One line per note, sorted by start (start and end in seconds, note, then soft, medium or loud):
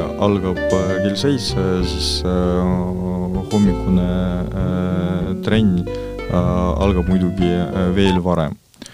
0.00 0.87 D2 medium
0.00 0.50 G2 medium
0.00 1.77 B3 medium
0.00 0.55 F4 medium
0.00 1.48 G4 medium
0.00 0.28 D5 loud
0.26 0.55 B4 medium
0.55 0.70 D4 medium
0.55 0.88 D5 medium
0.70 1.79 F4 soft
0.86 1.42 G2 medium
0.86 1.17 D5 medium
1.20 1.51 A#4 medium
1.47 1.62 C2 medium
1.47 1.80 G4 medium
1.52 1.79 B4 medium
1.79 2.72 D2 medium
1.79 2.35 D3 medium
1.79 3.64 C4 medium
1.79 2.42 F#4 medium
1.79 3.34 A4 medium
1.84 4.88 C5 medium
2.43 3.65 F#4 soft
2.72 3.28 A1 medium
2.72 3.29 D3 medium
3.34 3.62 D3 medium
3.34 3.51 G4 medium
3.51 3.66 A4 medium
3.65 4.61 A1 medium
3.65 4.21 D3 medium
3.65 5.49 C4 medium
3.65 4.28 F#4 medium
3.65 5.49 A4 medium
4.30 5.50 F#4 medium
4.60 5.14 D3 medium
4.60 4.89 D3 medium
4.90 5.21 E3 medium
5.21 5.35 D2 medium
5.21 5.53 F#3 medium
5.53 6.45 G1 medium
5.53 6.10 G2 medium
5.53 7.09 F4 medium
5.87 7.71 B4 medium
6.19 6.77 A4 medium
6.45 7.01 D2 medium
6.45 7.02 G2 medium
6.81 7.09 B4 medium
7.06 7.35 G2 medium
7.06 7.40 F4 soft
7.11 7.40 E5 medium
7.37 8.18 D2 medium
7.37 7.96 G2 medium
7.37 8.18 F4 medium
7.41 7.71 F5 medium
7.73 8.18 B4 medium
8.05 8.18 A5 medium